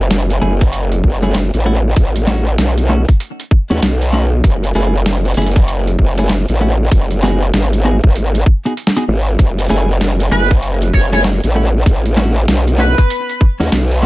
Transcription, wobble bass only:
0.00 0.40 F#1 loud
0.42 1.02 F#1 medium
1.04 1.51 F#1 medium
1.54 1.95 A1 loud
1.97 2.57 A1 medium
2.58 3.05 B1 loud
3.70 3.80 D#2 medium
3.82 4.42 B1 loud
4.44 4.73 F#1 loud
4.75 5.35 F#1 loud
5.37 5.97 F#1 loud
5.99 6.46 F#1 loud
6.49 6.90 A1 loud
6.92 7.52 F#1 loud
7.54 8.01 G#1 loud
8.04 8.44 G#1 loud
9.08 9.37 G#1 medium
9.39 9.68 F#1 loud
9.70 10.30 F#1 loud
10.32 10.92 F#1 loud
10.93 11.41 F#1 medium
11.44 11.85 A1 loud
11.86 12.46 A1 medium
12.48 12.95 B1 loud
13.60 13.70 D#2 medium
13.72 14.05 B1 loud

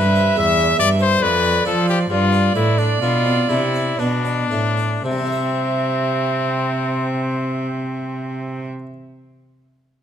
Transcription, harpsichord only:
0.00 0.33 G2 medium
0.00 0.18 G4 medium
0.16 0.38 C5 medium
0.36 0.75 E2 medium
0.36 0.59 E4 medium
0.57 0.79 D4 soft
0.77 1.18 G2 medium
0.77 1.01 E4 medium
0.99 1.22 C5 medium
1.21 1.61 F2 medium
1.43 1.67 D5 medium
1.65 2.06 F3 medium
1.65 1.89 A4 medium
1.88 2.10 D5 medium
2.10 2.51 G2 medium
2.32 2.56 D5 medium
2.55 2.97 A2 medium
2.55 2.79 B4 medium
2.78 3.02 D5 medium
3.02 3.45 B2 medium
3.02 3.26 D4 soft
3.25 3.49 C4 soft
3.49 3.95 C3 medium
3.49 3.75 D4 medium
3.74 4.01 D5 soft
3.99 4.47 B2 medium
3.99 4.26 D4 soft
4.25 4.53 D5 medium
4.51 5.00 A2 medium
4.51 4.79 D4 soft
4.77 5.04 D5 soft
5.04 8.65 C3 medium
5.11 8.72 G3 medium
5.18 8.79 C4 medium
5.25 8.86 E4 medium
5.32 8.93 C5 medium

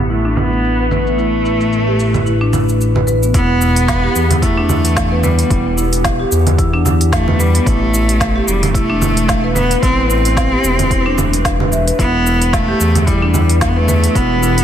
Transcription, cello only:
0.10 0.39 A3 medium
0.38 0.91 B3 loud
0.92 2.77 A3 medium
3.34 4.38 B3 loud
4.43 5.25 A3 loud
5.24 5.78 G3 medium
7.13 7.41 A3 medium
7.40 7.68 G3 medium
7.67 8.49 A3 medium
8.47 8.74 G3 medium
8.75 9.52 A3 loud
9.56 9.81 B3 loud
9.83 10.08 C4 loud
10.10 11.68 C4 loud
11.99 12.55 B3 loud
12.53 13.08 A3 loud
13.07 13.61 G3 medium
13.61 13.71 A3 medium
13.69 13.78 B3 medium
13.77 14.17 A3 loud
14.15 14.63 B3 loud

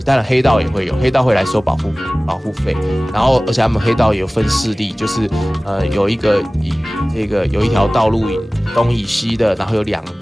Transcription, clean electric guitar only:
0.44 0.65 C#4 medium
0.44 0.66 F#4 medium
0.44 0.66 A#4 medium
0.76 muted clean electric guitar stroke soft
0.90 1.07 C#4 medium
0.90 1.06 F#4 medium
0.90 1.06 C5 medium
1.22 muted clean electric guitar stroke medium
1.35 1.57 C#4 medium
1.35 1.52 F#4 medium
1.35 1.51 A#4 medium
1.52 muted clean electric guitar stroke soft
1.83 muted clean electric guitar stroke soft
1.96 2.18 C#4 medium
1.96 2.12 F#4 medium
1.96 2.11 A#4 medium
2.13 muted clean electric guitar stroke soft
2.27 muted clean electric guitar stroke soft
2.44 muted clean electric guitar stroke soft
2.74 2.87 C#4 medium
2.74 2.88 F#4 medium
2.74 2.88 A#4 medium
2.88 3.09 C#4 medium
2.88 3.09 F#4 medium
2.88 3.10 A#4 medium
3.19 muted clean electric guitar stroke soft
3.35 3.51 C#4 medium
3.35 3.50 F#4 medium
3.35 3.50 A#4 medium
3.65 muted clean electric guitar stroke soft
3.79 4.01 C#4 medium
3.79 3.95 F#4 medium
3.79 3.95 C5 medium
3.96 muted clean electric guitar stroke soft
4.26 muted clean electric guitar stroke soft
4.40 4.61 C#4 medium
4.40 4.56 F#4 medium
4.40 4.55 A#4 medium
4.56 muted clean electric guitar stroke soft
4.71 muted clean electric guitar stroke soft
5.00 5.18 C#4 medium
5.00 5.17 F#4 medium
5.00 5.16 A#4 medium
5.17 muted clean electric guitar stroke soft
5.31 5.52 C#4 medium
5.31 5.53 F#4 medium
5.31 5.53 A#4 medium
5.62 muted clean electric guitar stroke soft
5.78 5.94 C#4 soft
5.78 5.94 F#4 medium
5.78 5.93 C5 medium
6.09 muted clean electric guitar stroke soft
6.23 6.44 C#4 medium
6.23 6.39 F#4 medium
6.23 6.38 A#4 medium
6.39 muted clean electric guitar stroke soft
6.70 muted clean electric guitar stroke soft
6.84 7.05 C#4 medium
6.84 7.00 F#4 medium
6.84 6.99 A#4 medium
7.01 muted clean electric guitar stroke soft
7.14 muted clean electric guitar stroke soft
7.30 muted clean electric guitar stroke soft
7.60 7.74 C#4 medium
7.60 7.74 F#4 medium
7.60 7.75 A#4 medium
7.75 7.96 C4 medium
7.75 7.96 F#4 medium
7.75 7.97 A#4 medium
8.06 muted clean electric guitar stroke soft
8.21 8.38 C4 medium
8.21 8.37 F#4 medium
8.21 8.37 A#4 medium
8.52 muted clean electric guitar stroke soft
8.66 8.87 C4 medium
8.66 8.82 F#4 medium
8.66 8.82 C5 medium
8.83 muted clean electric guitar stroke soft

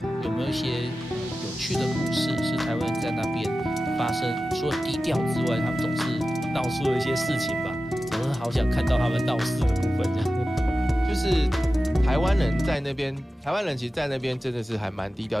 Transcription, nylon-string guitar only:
0.04 0.21 G4 loud
0.25 0.43 E4 medium
0.47 0.64 D#4 medium
0.67 1.08 E4 medium
1.11 1.28 F#4 medium
1.32 1.49 E4 medium
1.75 1.92 G4 medium
1.95 2.13 E4 medium
2.17 2.34 D#4 medium
2.38 2.78 D#4 medium
2.81 2.98 E4 medium
3.02 3.20 D#4 medium
3.24 3.41 E4 medium
3.45 3.62 G4 loud
3.66 3.83 E4 medium
3.87 4.05 D#4 medium
4.09 4.49 E4 medium
4.51 4.69 F#4 medium
4.72 4.90 E4 loud
4.94 5.11 D#4 medium
5.15 5.32 G4 loud
5.36 5.54 E4 medium
5.58 5.75 D#4 medium
5.79 6.19 D#4 medium
6.21 6.38 E4 medium
6.43 6.60 D#4 medium
6.63 6.81 E4 medium
6.85 7.02 G4 loud
7.06 7.24 E4 medium
7.28 7.45 D#4 medium
7.48 7.89 E4 medium
7.92 8.09 F#4 medium
8.12 8.30 E4 medium
8.55 8.73 F#4 loud
8.76 8.94 E4 medium
8.98 9.15 D#4 medium
9.19 9.59 D#4 medium
9.61 9.79 E4 medium
9.83 10.00 D#4 medium
10.04 10.22 E4 medium
10.25 10.43 F#4 loud
10.47 10.64 E4 medium
10.68 10.85 D#4 medium
10.89 11.29 E4 medium
11.31 11.49 F#4 medium
11.53 11.71 E4 medium
11.74 11.92 D#4 medium
11.95 12.13 F#4 loud
12.17 12.34 E4 medium
12.38 12.55 D#4 medium
12.59 12.75 D#4 medium

